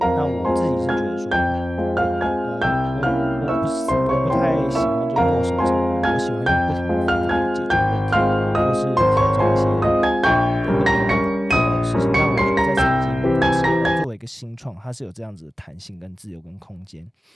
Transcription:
\new Staff \with { instrumentName = "Grand piano" } { \time 3/4 \key f \minor \tempo 4 = 141 << { <bes' f'' bes''>4 <c'' aes'' c'''>4 <aes'' f''' aes'''>4 | <g'' g'''>4. <f'' f'''>8 <aes'' f''' aes'''>4 | <g'' e''' g'''>4 <f'' f'''>4 <e'' des''' e'''>4 | <c'' c'''>8 <des'' des'''>8 <c'' g'' c'''>4 <e'' des''' e'''>4 |
<bes' f'' bes''>4 <c'' aes'' c'''>4 <aes'' f''' aes'''>4 | <g'' g'''>4. <f'' f'''>8 <aes'' f''' aes'''>4 | <g'' g'''>4 <f'' c''' f'''>4 <ees'' ees'''>4 | <c'' c'''>8 <des'' des'''>8 <c'' aes'' c'''>4 <ees'' ees'''>8 <aes'' aes'''>8 |
<g'' des''' g'''>4. <bes'' bes'''>8 <des''' bes''' des''''>4 | <ees''' ees''''>4. <des''' des''''>8 <c''' c''''>8 <bes'' bes'''>8 | <g'' e''' g'''>4. <aes'' aes'''>8 <bes'' bes'''>8 <aes'' aes'''>8 | } \\ { f,4 <aes c' f'>4 <aes c' f'>4 | f,4 <aes c' f'>4 <aes c' f'>4 | c,4 <bes des' e'>4 <bes des' e'>4 | c,4 <bes des' e'>4 <bes des' e'>4 |
f,4 <aes c' f'>4 <aes c' f'>4 | f,4 <aes c' f'>4 <aes c' f'>4 | aes,,4 <aes c' f'>4 <aes c' f'>4 | aes,,4 <aes c' f'>4 <aes c' f'>4 |
bes,,4 <g des' bes'>4 <g des' bes'>4 | bes,,4 <g des' bes'>4 <g des' bes'>4 | c,4 <e c' g'>4 <e c' g'>4 | } >> }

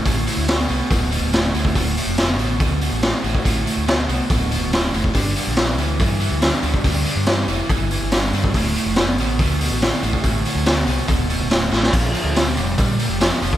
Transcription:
<<
  \new Staff \with { instrumentName = "Overdriven electric guitar" } { \clef bass \time 4/4 \key d \minor \tempo 4 = 141 <d, a,>8 <d, a,>8 <d, b,>8 <d, b,>8 <d, b,>8 <d, b,>8 <d, a,>8 <d, a,>8 | <d, a,>8 <d, a,>8 <d, b,>8 <d, b,>8 <d, b,>8 <d, b,>8 <d, a,>8 <d, a,>8 | <d, a,>8 <d, a,>8 <d, b,>8 <d, b,>8 <d, b,>8 <d, b,>8 <d, a,>8 <d, a,>8 | <g, d>8 <g, d>8 <g, e>8 <g, e>8 <g, e>8 <g, e>8 <g, d>8 <g, d>8 |
<g, d>8 <g, d>8 <g, e>8 <g, e>8 <g, e>8 <g, e>8 <g, d>8 <g, d>8 | <d, a,>8 <d, a,>8 <d, b,>8 <d, b,>8 <d, b,>8 <d, b,>8 <d, a,>8 <d, a,>8 | <d, a,>8 <d, a,>8 <d, b,>8 <d, b,>8 <d, b,>8 <d, b,>8 <d, a,>8 <d, a,>8 | <bes, f>8 <bes, f>8 <bes, g>8 <bes, g>8 <bes, g>8 <bes, g>8 <bes, f>8 <bes, f>8 | }
  \new Staff \with { instrumentName = "Fingered electric bass" } { \clef bass \time 4/4 \key d \minor a,,8 r16 d,8. c,16 r16 d,,8. d,,8. d,8 | d,,8 r16 f,,8. a,,8 d,8. a,,8 r16 a,,16 r16 | a,,8 r16 d,8. c,16 r16 d,,8. d,,8. f,,8 | g,,8 r16 bes,,8. d,8 g,8. d,8 r16 d,16 r16 |
d,8 r16 g,8. f,,16 r16 g,,8. g,,8. g,8 | d,,8 r16 f,,8. a,,8 d,8. a,,8 r16 a,,16 r16 | a,,8 r16 d,8. c,16 r16 d,,8. d,,8. a,,8 | bes,,8 r16 d,8. f,,8 bes,8. f,,8 r16 f,,16 r16 | }
  \new DrumStaff \with { instrumentName = "Drums" } \drummode { \time 4/4 <hho bd>8 hho8 <hho sn>8 hho8 <hho bd>8 hho8 <hho sn>8 hho16 bd16 | <hho bd>8 hho8 <hho sn>8 hho8 <hho bd>8 hho8 <hho sn>8 hho16 bd16 | <hho bd>8 hho8 <hho sn>8 hho8 <hho bd>8 hho8 <hho sn>8 hho16 bd16 | <hho bd>8 hho8 <hho sn>8 hho8 <hho bd>8 hho8 <hho sn>8 hho16 bd16 |
<hho bd>8 hho8 <hho sn>8 hho8 <hho bd>8 hho8 <hho sn>8 hho16 bd16 | <hho bd>8 hho8 <hho sn>8 hho8 <hho bd>8 hho8 <hho sn>8 hho16 bd16 | <hho bd>8 hho8 <hho sn>8 hho8 <hho bd>8 hho8 <hho sn>8 sn16 sn16 | <cymc hho bd>8 hho8 <hho sn>8 hho8 <hho bd>8 hho8 <hho sn>8 hho16 bd16 | }
>>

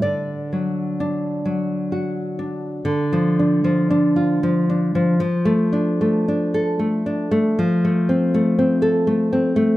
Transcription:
\new Staff \with { instrumentName = "Nylon-string guitar" } { \time 3/4 \key d \major \tempo 4 = 76 << { d''2 r4 | \key d \minor r2. | r2. | r2. | } \\ { d8 fis8 d'8 fis8 fis'8 d'8 | \tuplet 3/2 { d8 f8 d'8 f8 d'8 f'8 f8 d'8 f8 } | \tuplet 3/2 { f8 a8 d'8 a8 d'8 a'8 a8 d'8 a8 } | \tuplet 3/2 { f8 a8 c'8 a8 c'8 a'8 a8 c'8 a8 } | } >> }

